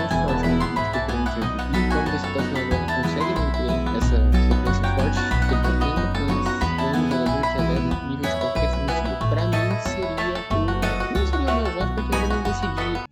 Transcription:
Already playing: five-string banjo A3 E4, mandolin A5
0.11 upright bass E1, steel-string acoustic guitar E2, five-string banjo E4, mandolin G#5
0.28 five-string banjo B3, mandolin A5
0.43 steel-string acoustic guitar E3 G#3 B3 E4, five-string banjo E4, mandolin B5
0.60 five-string banjo B3, steel-string acoustic guitar B3 E4, mandolin C6
0.76 upright bass B1, steel-string acoustic guitar G#2, five-string banjo E4, mandolin B5
0.93 five-string banjo E3, mandolin A5
1.09 steel-string acoustic guitar A2, five-string banjo B3, mandolin G#5
1.26 five-string banjo E4, mandolin F#5
1.41 upright bass B1, steel-string acoustic guitar B2, five-string banjo D#4, mandolin D#5
1.59 five-string banjo B3, mandolin F#5
1.73 steel-string acoustic guitar F#3 B3 D#4 F#4, five-string banjo A4, mandolin B5
1.91 five-string banjo F#4, mandolin G#5
2.06 upright bass F#1, steel-string acoustic guitar F#2, five-string banjo B3, mandolin A5
2.23 five-string banjo A4, mandolin C#5
2.37 steel-string acoustic guitar F#3 B3 D#4 F#4, five-string banjo D#4, mandolin F#5
2.55 steel-string acoustic guitar D#4 F#4, five-string banjo A4, mandolin B5
2.71 steel-string acoustic guitar E2, upright bass E2, five-string banjo B3, mandolin G#5
2.88 five-string banjo E4, mandolin A5
3.03 steel-string acoustic guitar E3 G#3 B3 E4, five-string banjo B3, mandolin B5
3.21 five-string banjo E4, mandolin C6
3.36 upright bass B1, steel-string acoustic guitar B2, five-string banjo E4, mandolin B5
3.54 five-string banjo E4
3.68 steel-string acoustic guitar E3 G#3 B3 E4, five-string banjo E4
3.86 five-string banjo B3
4.01 upright bass B1, steel-string acoustic guitar B2, five-string banjo D#4
4.32 steel-string acoustic guitar F#3 B3 D#4 F#4, five-string banjo A4
4.51 five-string banjo B3
4.65 upright bass F#1, steel-string acoustic guitar F#2, five-string banjo F#4, mandolin F#5
4.83 five-string banjo F#3, mandolin G5
4.97 steel-string acoustic guitar F#3 B3 D#4 F#4, five-string banjo B3, mandolin G#5
5.16 five-string banjo F#4, mandolin A5
5.31 upright bass B1, steel-string acoustic guitar B2, five-string banjo B3, mandolin B5
5.42 mandolin F#5
5.49 five-string banjo D#4, mandolin D#5
5.63 steel-string acoustic guitar F#3 B3 D#4 F#4, five-string banjo F#4, mandolin B4
5.80 five-string banjo B3, steel-string acoustic guitar D#4 F#4, mandolin D#5
5.96 upright bass F#1, steel-string acoustic guitar F#2, five-string banjo D#4
6.15 five-string banjo A4
6.28 steel-string acoustic guitar F#3 B3 D#4 F#4, five-string banjo B3, mandolin C#6
6.46 five-string banjo F#4, mandolin A#5
6.61 upright bass E2, steel-string acoustic guitar E2, five-string banjo B3, mandolin B5
6.78 five-string banjo E4, mandolin A5
6.93 steel-string acoustic guitar E3 G#3 B3 E4, five-string banjo B3, mandolin G#5
7.10 steel-string acoustic guitar B3 E4, five-string banjo E4, mandolin F#5
7.26 upright bass B1, steel-string acoustic guitar B2, five-string banjo E4, mandolin G#5
7.43 five-string banjo E4, mandolin B5
7.58 steel-string acoustic guitar E3 G#3 B3 E4, five-string banjo E4
7.74 five-string banjo B3, steel-string acoustic guitar B3 E4
7.91 upright bass E2, five-string banjo B3
8.23 mandolin B3 E4 B4 G#5, five-string banjo E4, steel-string acoustic guitar C#5
8.41 five-string banjo E4
8.55 upright bass B1, five-string banjo E4, steel-string acoustic guitar B4
8.73 five-string banjo E4
8.88 mandolin B3 E4 B4 G#5, five-string banjo B3
9.05 five-string banjo E4
9.21 upright bass A1, five-string banjo A3
9.38 five-string banjo E4
9.52 mandolin A3 E4 C#5 A5, five-string banjo A4, steel-string acoustic guitar D#5
9.71 five-string banjo E4
9.85 upright bass E1, five-string banjo A4, steel-string acoustic guitar C#5
10.02 five-string banjo E4
10.17 mandolin A3 E4 C#5 A5, five-string banjo A3
10.35 five-string banjo A4
10.50 upright bass F#1, five-string banjo A3
10.68 five-string banjo F#4
10.82 mandolin A3 F#4 C#5 F#5, five-string banjo A4, steel-string acoustic guitar D#5
11.00 five-string banjo F#4
11.15 upright bass C#2, five-string banjo A4, steel-string acoustic guitar C#5
11.33 five-string banjo F#4
11.47 mandolin A3 F#4 C#5 F#5, five-string banjo A3
11.65 five-string banjo A4
11.80 upright bass B1, five-string banjo F#4
11.98 five-string banjo B3
12.12 mandolin B3 F#4 D#5 B5, five-string banjo D#4, steel-string acoustic guitar G#5
12.30 five-string banjo F#4
12.45 upright bass F#1, five-string banjo B3, steel-string acoustic guitar F#5
12.63 five-string banjo F#4
12.77 mandolin B3 F#4 D#5 B5, five-string banjo A4
12.95 five-string banjo B3

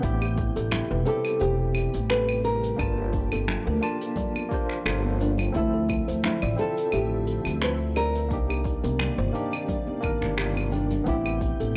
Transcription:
0.00 upright bass A1, string machine C3 G3 G4, tine electric piano B3 C4 E4, nylon-string guitar E4, kick, closed hi-hat, cabasa
0.05 tine electric piano G4
0.22 kalimba G4, claves
0.37 kick, high bongo, cabasa
0.56 upright bass A1, kalimba A4, closed hi-hat, cabasa
0.71 nylon-string guitar E4, finger snap, closed hi-hat, low conga, cabasa, claves
0.91 upright bass E1, kalimba B4
1.05 tine electric piano C4 E4 G4, nylon-string guitar A4, cabasa
1.25 closed hi-hat, cabasa, claves
1.40 upright bass E1, nylon-string guitar G4, kalimba C5, closed hi-hat, cabasa
1.75 kalimba G4, cabasa, claves
1.94 upright bass A1, closed hi-hat, cabasa
2.10 kalimba A4, nylon-string guitar B4, finger snap, closed hi-hat, cabasa
2.29 claves
2.44 nylon-string guitar A#4, kalimba B4, cabasa
2.63 closed hi-hat, cabasa
2.76 upright bass G1, string machine F3 A#3, tine electric piano A#3 D4 F4, kick, closed hi-hat, cabasa, claves
2.81 tine electric piano A5
2.98 kalimba G4
3.13 kick, high bongo, cabasa
3.32 upright bass G1, kalimba A4, closed hi-hat, high conga, cabasa, claves
3.48 finger snap, closed hi-hat, low conga, cabasa
3.67 upright bass D2, kalimba A#4
3.81 tine electric piano A#3 D4 F4 A5, cabasa, claves
4.01 closed hi-hat, cabasa
4.16 kalimba D5, kick, closed hi-hat, low conga, cabasa
4.35 high bongo, high conga, claves
4.49 tine electric piano A#3 D4 F4, kalimba G4, kick, cabasa
4.54 tine electric piano C5
4.69 finger snap, closed hi-hat, cabasa
4.85 upright bass G1, kalimba A4, finger snap, closed hi-hat, cabasa, claves
5.05 high conga
5.20 nylon-string guitar D4, kalimba A#4, cabasa
5.38 closed hi-hat, low conga, cabasa, claves
5.52 upright bass D2, string machine D3 C4 E5, tine electric piano F3 C4 E4, nylon-string guitar E4, kick, closed hi-hat, cabasa
5.57 tine electric piano A4
5.74 kalimba A4
5.89 kick, high bongo, cabasa, claves
6.08 upright bass D2, kalimba C5, closed hi-hat, cabasa
6.24 nylon-string guitar E4, finger snap, closed hi-hat, low conga, cabasa
6.42 upright bass A1, kalimba D5, claves
6.56 tine electric piano C4 E4 F4, nylon-string guitar A4, cabasa
6.61 tine electric piano A5
6.77 closed hi-hat, cabasa
6.92 upright bass A1, nylon-string guitar G4, kalimba E5, closed hi-hat, cabasa, claves
7.27 kalimba A4, cabasa
7.45 upright bass D2, closed hi-hat, cabasa, claves
7.62 nylon-string guitar B4, kalimba C5, finger snap, closed hi-hat, cabasa
7.96 nylon-string guitar A#4, kalimba D5, cabasa, claves
8.15 closed hi-hat, cabasa
8.29 upright bass C2, string machine C3 D#3 A#3 D5, tine electric piano A#3 D4 D#4, kick, closed hi-hat, cabasa
8.33 tine electric piano G4
8.50 kalimba G4, claves
8.64 kick, high bongo, cabasa
8.84 upright bass C2, kalimba A#4, closed hi-hat, high conga, cabasa
8.99 finger snap, closed hi-hat, low conga, cabasa, claves
9.18 upright bass G1, kalimba C5
9.33 tine electric piano A#3 D4 D#4 G4, cabasa
9.53 closed hi-hat, cabasa, claves
9.68 kalimba D5, kick, closed hi-hat, low conga, cabasa
9.87 high bongo, high conga
10.01 upright bass G1, tine electric piano D#3 A#3 D4, kalimba A#4, kick, cabasa, claves
10.05 tine electric piano A#4
10.22 upright bass G1, finger snap, closed hi-hat, cabasa
10.37 kalimba G4, finger snap, closed hi-hat, cabasa
10.56 high conga, claves
10.72 nylon-string guitar D4, kalimba G5, cabasa
10.90 closed hi-hat, low conga, cabasa
11.04 upright bass A1, tine electric piano B3 C4 E4, nylon-string guitar E4, string machine G4, synth texture G6, kick, closed hi-hat, cabasa
11.09 tine electric piano G4
11.25 kalimba G4, claves
11.41 kick, high bongo, cabasa
11.60 upright bass A1, kalimba A4, closed hi-hat, cabasa

